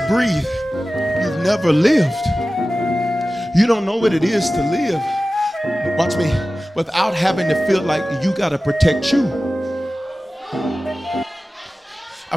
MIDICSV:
0, 0, Header, 1, 3, 480
1, 0, Start_track
1, 0, Key_signature, -4, "minor"
1, 0, Tempo, 407886
1, 993, Time_signature, 4, 2, 24, 8
1, 13221, End_track
2, 0, Start_track
2, 0, Title_t, "Bansuri"
2, 0, Program_c, 0, 73
2, 0, Note_on_c, 0, 76, 111
2, 467, Note_off_c, 0, 76, 0
2, 510, Note_on_c, 0, 72, 90
2, 958, Note_off_c, 0, 72, 0
2, 1002, Note_on_c, 0, 76, 90
2, 1049, Note_on_c, 0, 75, 98
2, 1061, Note_off_c, 0, 76, 0
2, 1469, Note_on_c, 0, 74, 82
2, 1487, Note_off_c, 0, 75, 0
2, 1521, Note_on_c, 0, 73, 89
2, 1532, Note_off_c, 0, 74, 0
2, 1966, Note_on_c, 0, 72, 93
2, 1983, Note_off_c, 0, 73, 0
2, 2196, Note_on_c, 0, 75, 86
2, 2214, Note_off_c, 0, 72, 0
2, 2434, Note_on_c, 0, 77, 101
2, 2451, Note_off_c, 0, 75, 0
2, 2918, Note_on_c, 0, 79, 95
2, 2936, Note_off_c, 0, 77, 0
2, 2968, Note_on_c, 0, 78, 103
2, 2980, Note_off_c, 0, 79, 0
2, 3157, Note_off_c, 0, 78, 0
2, 3165, Note_on_c, 0, 77, 101
2, 4556, Note_off_c, 0, 77, 0
2, 5072, Note_on_c, 0, 77, 103
2, 5749, Note_off_c, 0, 77, 0
2, 5799, Note_on_c, 0, 79, 105
2, 6269, Note_on_c, 0, 80, 100
2, 6287, Note_off_c, 0, 79, 0
2, 6502, Note_off_c, 0, 80, 0
2, 6509, Note_on_c, 0, 76, 93
2, 6553, Note_on_c, 0, 75, 101
2, 6564, Note_off_c, 0, 76, 0
2, 7908, Note_off_c, 0, 75, 0
2, 8193, Note_on_c, 0, 72, 92
2, 8643, Note_off_c, 0, 72, 0
2, 8679, Note_on_c, 0, 75, 98
2, 9087, Note_on_c, 0, 72, 59
2, 9105, Note_off_c, 0, 75, 0
2, 9172, Note_on_c, 0, 74, 82
2, 9189, Note_off_c, 0, 72, 0
2, 9220, Note_on_c, 0, 73, 89
2, 9232, Note_off_c, 0, 74, 0
2, 9650, Note_on_c, 0, 72, 91
2, 9668, Note_off_c, 0, 73, 0
2, 9885, Note_off_c, 0, 72, 0
2, 9897, Note_on_c, 0, 72, 80
2, 9967, Note_off_c, 0, 72, 0
2, 10123, Note_on_c, 0, 76, 82
2, 10179, Note_on_c, 0, 75, 89
2, 10191, Note_off_c, 0, 76, 0
2, 10568, Note_off_c, 0, 75, 0
2, 10604, Note_on_c, 0, 73, 85
2, 10840, Note_on_c, 0, 72, 94
2, 10857, Note_off_c, 0, 73, 0
2, 12276, Note_off_c, 0, 72, 0
2, 12770, Note_on_c, 0, 75, 87
2, 12841, Note_off_c, 0, 75, 0
2, 12996, Note_on_c, 0, 77, 97
2, 13221, Note_off_c, 0, 77, 0
2, 13221, End_track
3, 0, Start_track
3, 0, Title_t, "Grand piano"
3, 0, Program_c, 1, 0
3, 0, Note_on_c, 1, 42, 65
3, 0, Note_on_c, 1, 58, 59
3, 0, Note_on_c, 1, 61, 56
3, 0, Note_on_c, 1, 64, 61
3, 0, Note_on_c, 1, 68, 71
3, 218, Note_off_c, 1, 42, 0
3, 220, Note_off_c, 1, 58, 0
3, 223, Note_off_c, 1, 61, 0
3, 226, Note_off_c, 1, 64, 0
3, 226, Note_off_c, 1, 68, 0
3, 862, Note_on_c, 1, 42, 71
3, 866, Note_on_c, 1, 58, 61
3, 870, Note_on_c, 1, 61, 64
3, 879, Note_on_c, 1, 64, 63
3, 879, Note_on_c, 1, 70, 78
3, 988, Note_off_c, 1, 42, 0
3, 989, Note_off_c, 1, 58, 0
3, 992, Note_off_c, 1, 61, 0
3, 996, Note_off_c, 1, 64, 0
3, 996, Note_off_c, 1, 70, 0
3, 1103, Note_on_c, 1, 44, 75
3, 1107, Note_on_c, 1, 58, 70
3, 1116, Note_on_c, 1, 60, 71
3, 1120, Note_on_c, 1, 67, 82
3, 1276, Note_off_c, 1, 44, 0
3, 1278, Note_off_c, 1, 58, 0
3, 1283, Note_off_c, 1, 60, 0
3, 1285, Note_off_c, 1, 67, 0
3, 1344, Note_on_c, 1, 44, 73
3, 1349, Note_on_c, 1, 58, 67
3, 1356, Note_on_c, 1, 60, 69
3, 1363, Note_on_c, 1, 63, 83
3, 1433, Note_off_c, 1, 44, 0
3, 1435, Note_off_c, 1, 58, 0
3, 1439, Note_off_c, 1, 60, 0
3, 1442, Note_off_c, 1, 63, 0
3, 1466, Note_on_c, 1, 44, 68
3, 1473, Note_on_c, 1, 58, 65
3, 1476, Note_on_c, 1, 48, 61
3, 1482, Note_on_c, 1, 70, 75
3, 2143, Note_off_c, 1, 44, 0
3, 2146, Note_off_c, 1, 58, 0
3, 2148, Note_off_c, 1, 48, 0
3, 2151, Note_off_c, 1, 70, 0
3, 2785, Note_on_c, 1, 44, 69
3, 2795, Note_on_c, 1, 58, 68
3, 2800, Note_on_c, 1, 60, 65
3, 2805, Note_on_c, 1, 67, 77
3, 2911, Note_off_c, 1, 44, 0
3, 2916, Note_off_c, 1, 58, 0
3, 2918, Note_off_c, 1, 60, 0
3, 2920, Note_off_c, 1, 67, 0
3, 3026, Note_on_c, 1, 47, 74
3, 3033, Note_on_c, 1, 54, 65
3, 3036, Note_on_c, 1, 57, 66
3, 3040, Note_on_c, 1, 63, 70
3, 3045, Note_on_c, 1, 65, 82
3, 3199, Note_off_c, 1, 47, 0
3, 3203, Note_off_c, 1, 54, 0
3, 3204, Note_off_c, 1, 57, 0
3, 3206, Note_off_c, 1, 63, 0
3, 3209, Note_off_c, 1, 65, 0
3, 3264, Note_on_c, 1, 47, 72
3, 3268, Note_on_c, 1, 54, 69
3, 3272, Note_on_c, 1, 57, 66
3, 3276, Note_on_c, 1, 63, 67
3, 3280, Note_on_c, 1, 65, 82
3, 3354, Note_off_c, 1, 47, 0
3, 3356, Note_off_c, 1, 54, 0
3, 3358, Note_off_c, 1, 57, 0
3, 3360, Note_off_c, 1, 63, 0
3, 3362, Note_off_c, 1, 65, 0
3, 3387, Note_on_c, 1, 47, 70
3, 3388, Note_on_c, 1, 54, 56
3, 3394, Note_on_c, 1, 57, 57
3, 3395, Note_on_c, 1, 63, 59
3, 3402, Note_on_c, 1, 65, 74
3, 4065, Note_off_c, 1, 47, 0
3, 4065, Note_off_c, 1, 54, 0
3, 4068, Note_off_c, 1, 57, 0
3, 4069, Note_off_c, 1, 63, 0
3, 4072, Note_off_c, 1, 65, 0
3, 4711, Note_on_c, 1, 47, 80
3, 4712, Note_on_c, 1, 54, 74
3, 4718, Note_on_c, 1, 57, 76
3, 4720, Note_on_c, 1, 63, 75
3, 4726, Note_on_c, 1, 65, 89
3, 4835, Note_off_c, 1, 47, 0
3, 4836, Note_off_c, 1, 54, 0
3, 4838, Note_off_c, 1, 57, 0
3, 4839, Note_off_c, 1, 63, 0
3, 4843, Note_off_c, 1, 65, 0
3, 4947, Note_on_c, 1, 46, 72
3, 4952, Note_on_c, 1, 56, 69
3, 4956, Note_on_c, 1, 60, 67
3, 4961, Note_on_c, 1, 61, 71
3, 4965, Note_on_c, 1, 65, 78
3, 5121, Note_off_c, 1, 46, 0
3, 5123, Note_off_c, 1, 56, 0
3, 5126, Note_off_c, 1, 60, 0
3, 5128, Note_off_c, 1, 61, 0
3, 5130, Note_off_c, 1, 65, 0
3, 5186, Note_on_c, 1, 46, 72
3, 5187, Note_on_c, 1, 56, 68
3, 5192, Note_on_c, 1, 60, 66
3, 5197, Note_on_c, 1, 61, 63
3, 5204, Note_on_c, 1, 65, 82
3, 5276, Note_off_c, 1, 46, 0
3, 5277, Note_off_c, 1, 56, 0
3, 5279, Note_off_c, 1, 60, 0
3, 5282, Note_off_c, 1, 61, 0
3, 5285, Note_off_c, 1, 65, 0
3, 5310, Note_on_c, 1, 46, 65
3, 5315, Note_on_c, 1, 56, 65
3, 5318, Note_on_c, 1, 60, 58
3, 5319, Note_on_c, 1, 61, 60
3, 5326, Note_on_c, 1, 65, 73
3, 5987, Note_off_c, 1, 46, 0
3, 5990, Note_off_c, 1, 56, 0
3, 5991, Note_off_c, 1, 60, 0
3, 5992, Note_off_c, 1, 61, 0
3, 5995, Note_off_c, 1, 65, 0
3, 6632, Note_on_c, 1, 46, 70
3, 6636, Note_on_c, 1, 56, 65
3, 6642, Note_on_c, 1, 60, 65
3, 6644, Note_on_c, 1, 61, 64
3, 6651, Note_on_c, 1, 65, 78
3, 6756, Note_off_c, 1, 46, 0
3, 6758, Note_off_c, 1, 56, 0
3, 6761, Note_off_c, 1, 60, 0
3, 6762, Note_off_c, 1, 61, 0
3, 6766, Note_off_c, 1, 65, 0
3, 6868, Note_on_c, 1, 43, 73
3, 6874, Note_on_c, 1, 58, 67
3, 6882, Note_on_c, 1, 61, 70
3, 6885, Note_on_c, 1, 65, 82
3, 7042, Note_off_c, 1, 43, 0
3, 7045, Note_off_c, 1, 58, 0
3, 7049, Note_off_c, 1, 61, 0
3, 7051, Note_off_c, 1, 65, 0
3, 7116, Note_on_c, 1, 43, 87
3, 7120, Note_on_c, 1, 58, 82
3, 7127, Note_on_c, 1, 61, 77
3, 7132, Note_on_c, 1, 65, 96
3, 7202, Note_off_c, 1, 43, 0
3, 7205, Note_off_c, 1, 58, 0
3, 7208, Note_off_c, 1, 61, 0
3, 7210, Note_off_c, 1, 65, 0
3, 7236, Note_on_c, 1, 43, 80
3, 7241, Note_on_c, 1, 58, 74
3, 7247, Note_on_c, 1, 61, 75
3, 7254, Note_on_c, 1, 65, 89
3, 7719, Note_off_c, 1, 43, 0
3, 7721, Note_off_c, 1, 58, 0
3, 7724, Note_off_c, 1, 61, 0
3, 7727, Note_off_c, 1, 65, 0
3, 8562, Note_on_c, 1, 48, 70
3, 8565, Note_on_c, 1, 58, 65
3, 8570, Note_on_c, 1, 63, 65
3, 8572, Note_on_c, 1, 64, 63
3, 8578, Note_on_c, 1, 68, 78
3, 8681, Note_off_c, 1, 48, 0
3, 8683, Note_off_c, 1, 58, 0
3, 8685, Note_off_c, 1, 63, 0
3, 8687, Note_off_c, 1, 64, 0
3, 8690, Note_off_c, 1, 68, 0
3, 8798, Note_on_c, 1, 41, 75
3, 8803, Note_on_c, 1, 56, 70
3, 8806, Note_on_c, 1, 58, 70
3, 8810, Note_on_c, 1, 60, 69
3, 8811, Note_on_c, 1, 63, 66
3, 8814, Note_on_c, 1, 67, 82
3, 8967, Note_off_c, 1, 41, 0
3, 8970, Note_off_c, 1, 56, 0
3, 8971, Note_off_c, 1, 58, 0
3, 8974, Note_off_c, 1, 60, 0
3, 8974, Note_off_c, 1, 63, 0
3, 8975, Note_off_c, 1, 67, 0
3, 9036, Note_on_c, 1, 41, 73
3, 9040, Note_on_c, 1, 56, 66
3, 9042, Note_on_c, 1, 58, 66
3, 9047, Note_on_c, 1, 60, 67
3, 9048, Note_on_c, 1, 63, 71
3, 9054, Note_on_c, 1, 65, 81
3, 9122, Note_off_c, 1, 41, 0
3, 9124, Note_off_c, 1, 56, 0
3, 9125, Note_off_c, 1, 58, 0
3, 9128, Note_off_c, 1, 60, 0
3, 9128, Note_off_c, 1, 63, 0
3, 9131, Note_off_c, 1, 65, 0
3, 9151, Note_on_c, 1, 41, 71
3, 9156, Note_on_c, 1, 56, 60
3, 9159, Note_on_c, 1, 58, 61
3, 9164, Note_on_c, 1, 48, 65
3, 9166, Note_on_c, 1, 63, 64
3, 9169, Note_on_c, 1, 70, 73
3, 9827, Note_off_c, 1, 41, 0
3, 9830, Note_off_c, 1, 56, 0
3, 9831, Note_off_c, 1, 58, 0
3, 9834, Note_off_c, 1, 48, 0
3, 9835, Note_off_c, 1, 63, 0
3, 9836, Note_off_c, 1, 70, 0
3, 10476, Note_on_c, 1, 41, 70
3, 10477, Note_on_c, 1, 56, 61
3, 10482, Note_on_c, 1, 58, 68
3, 10485, Note_on_c, 1, 60, 65
3, 10488, Note_on_c, 1, 63, 66
3, 10490, Note_on_c, 1, 67, 78
3, 10645, Note_off_c, 1, 41, 0
3, 10646, Note_off_c, 1, 56, 0
3, 10648, Note_off_c, 1, 58, 0
3, 10650, Note_off_c, 1, 60, 0
3, 10651, Note_off_c, 1, 63, 0
3, 10652, Note_off_c, 1, 67, 0
3, 10714, Note_on_c, 1, 41, 76
3, 10716, Note_on_c, 1, 56, 71
3, 10717, Note_on_c, 1, 58, 71
3, 10723, Note_on_c, 1, 60, 70
3, 10727, Note_on_c, 1, 63, 72
3, 10730, Note_on_c, 1, 65, 83
3, 10884, Note_off_c, 1, 41, 0
3, 10885, Note_off_c, 1, 56, 0
3, 10886, Note_off_c, 1, 58, 0
3, 10888, Note_off_c, 1, 60, 0
3, 10891, Note_off_c, 1, 63, 0
3, 10892, Note_off_c, 1, 65, 0
3, 10952, Note_on_c, 1, 41, 70
3, 10955, Note_on_c, 1, 56, 68
3, 10959, Note_on_c, 1, 58, 65
3, 10965, Note_on_c, 1, 60, 63
3, 10966, Note_on_c, 1, 63, 69
3, 10971, Note_on_c, 1, 70, 77
3, 11039, Note_off_c, 1, 41, 0
3, 11040, Note_off_c, 1, 56, 0
3, 11043, Note_off_c, 1, 58, 0
3, 11046, Note_off_c, 1, 60, 0
3, 11046, Note_off_c, 1, 63, 0
3, 11049, Note_off_c, 1, 70, 0
3, 11073, Note_on_c, 1, 41, 65
3, 11077, Note_on_c, 1, 56, 62
3, 11079, Note_on_c, 1, 58, 63
3, 11082, Note_on_c, 1, 60, 60
3, 11087, Note_on_c, 1, 63, 59
3, 11092, Note_on_c, 1, 67, 76
3, 11555, Note_off_c, 1, 41, 0
3, 11557, Note_off_c, 1, 56, 0
3, 11558, Note_off_c, 1, 58, 0
3, 11559, Note_off_c, 1, 60, 0
3, 11562, Note_off_c, 1, 63, 0
3, 11564, Note_off_c, 1, 67, 0
3, 12383, Note_on_c, 1, 48, 87
3, 12387, Note_on_c, 1, 56, 76
3, 12393, Note_on_c, 1, 58, 76
3, 12395, Note_on_c, 1, 64, 76
3, 12400, Note_on_c, 1, 67, 90
3, 12489, Note_off_c, 1, 56, 0
3, 12502, Note_off_c, 1, 67, 0
3, 12502, Note_on_c, 1, 41, 80
3, 12507, Note_on_c, 1, 56, 70
3, 12509, Note_off_c, 1, 48, 0
3, 12511, Note_on_c, 1, 60, 77
3, 12512, Note_on_c, 1, 63, 73
3, 12513, Note_off_c, 1, 58, 0
3, 12515, Note_off_c, 1, 64, 0
3, 12519, Note_on_c, 1, 67, 90
3, 12927, Note_off_c, 1, 41, 0
3, 12930, Note_off_c, 1, 56, 0
3, 12932, Note_off_c, 1, 60, 0
3, 12932, Note_off_c, 1, 63, 0
3, 12936, Note_off_c, 1, 67, 0
3, 13099, Note_on_c, 1, 41, 74
3, 13104, Note_on_c, 1, 56, 68
3, 13107, Note_on_c, 1, 60, 66
3, 13114, Note_on_c, 1, 63, 68
3, 13116, Note_on_c, 1, 67, 75
3, 13221, Note_off_c, 1, 41, 0
3, 13221, Note_off_c, 1, 56, 0
3, 13221, Note_off_c, 1, 60, 0
3, 13221, Note_off_c, 1, 63, 0
3, 13221, Note_off_c, 1, 67, 0
3, 13221, End_track
0, 0, End_of_file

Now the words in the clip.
breathe. You've never lived. You don't know what it is to live, watch me, without having to feel like you got to protect you. I